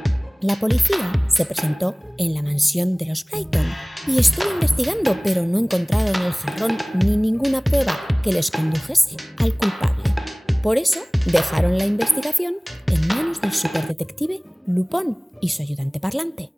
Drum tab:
CC |------------------------------------------------|------------------------------------------------|x-----------------------------------------------|------------------------------------------------|
HH |x-----------x-----x-x-x-x-----------x-----x-----|------------------------------------------------|x-----------x-----x-x-x-x-----------x-----x-----|x-----------x-----x-x-x-x-----------x-----x-----|
CP |------------------------x-----------------------|------------------------------------------------|------------------------x-----------------------|------------------------x-----------------------|
SD |------------------------------------------r-----|------------------------------------------------|------------------------------------------r-----|---------------------------------r-----r--r-----|
BD |o-----------------o-----------o-----------------|------------------------------------------------|o-----------------o-----------o-----------------|------------------o-----------------------------|

CC |------------------------------------------------|------------------------------------------------|------------------------------------------------|------------------------------------------------|
HH |x-----------x-----x-x-x-x-----------x-----x-----|x-----------x-----x-----x-----------x-----x-----|x-----------x-----x-x-x-x-----------x-----x-----|x-----------x-----x-x-x-x-----------x-----x-----|
CP |------------------------x-----------------------|------------------------x-----------------------|------------------------x-----------------------|------------------------x-----------------------|
SD |------------------------------------------r-----|---------------------------------------r--------|------------------------------------------r-----|---------------------------------r-----r--r-----|
BD |o-----------------o-----------o-----------------|------------------o-----------o-----o-----------|o-----------------o-----------o-----------------|------------------o-----------------------------|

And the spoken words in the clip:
La policía se presentó en la mansión de los Brighton y estuvo investigando, pero no encontraron el jarrón ni ninguna prueba que les condujese al culpable. Por eso dejaron la investigación en manos del superdetective Lupin y su ayudante parlante.